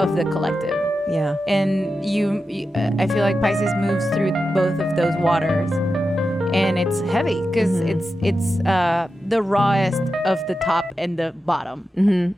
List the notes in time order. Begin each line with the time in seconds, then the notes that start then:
0.02 D#3 G3 D4 G4
0.26 A#4
0.48 C5
0.71 D5
2.75 A#2 G#3 C#4
3.10 C#5
3.44 D#5
3.66 F5
3.89 C#5
4.12 D#3 G3 C#4 D#5
4.35 F5
4.57 C#5
4.80 D#5
5.03 F5
5.27 D#5
5.48 G#2 F3 C4 D5
5.72 C5
5.95 D5
6.18 C5
6.41 A#4
6.63 C5
6.86 G#4
7.09 A#4
8.22 G2 F3 A#3
9.57 C3 E3 A#3
9.93 C5
10.14 D#5
10.61 E5